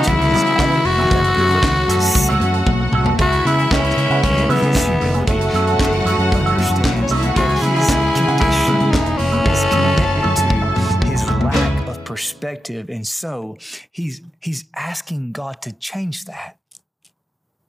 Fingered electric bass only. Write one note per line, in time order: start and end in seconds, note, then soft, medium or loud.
0.07 0.34 C#2 loud
0.33 0.53 C#3 loud
0.59 0.79 C#3 loud
0.85 1.05 F1 loud
1.11 1.31 F#1 loud
1.37 1.57 F#2 loud
1.63 1.83 C#2 loud
1.88 2.08 F#2 loud
2.16 2.35 C#2 loud
2.41 2.61 F#2 loud
2.66 2.87 B1 medium
2.92 3.12 C2 loud
3.19 3.39 C#2 loud
3.45 3.65 C#3 loud
3.71 3.91 C#2 loud
3.97 4.07 C#3 loud
4.10 4.20 C#3 loud
4.24 4.44 C#2 loud
4.49 4.59 C#3 loud
4.62 4.77 C#3 medium
4.75 4.95 E1 medium
5.01 5.21 F1 medium
5.28 5.48 F#1 loud
5.53 5.74 F#2 medium
5.80 6.00 F#1 loud
6.05 6.15 F#2 loud
6.18 6.28 F#2 loud
6.32 6.52 F#1 loud
6.57 6.67 F#2 loud
6.70 6.80 F#2 loud
6.84 7.04 B1 loud
7.09 7.30 C2 medium
7.36 7.56 C#2 loud
7.62 7.82 C#3 loud
7.89 8.09 C#2 loud
8.15 8.25 C#3 loud
8.28 8.38 C#3 loud
8.42 8.61 C#2 loud
8.68 8.77 C#3 loud
8.81 8.94 C#3 medium
8.93 9.13 E1 medium
9.19 9.39 F1 medium
9.46 9.66 F#1 loud
9.72 9.92 F#2 loud
9.98 10.18 F#1 loud
10.24 10.34 F#2 medium
10.37 10.47 F#2 loud
10.50 10.70 F#1 loud
10.77 10.87 F#2 loud
10.90 10.99 F#2 medium
11.02 11.22 B1 medium
11.29 11.48 C2 medium
11.53 11.78 C#2 loud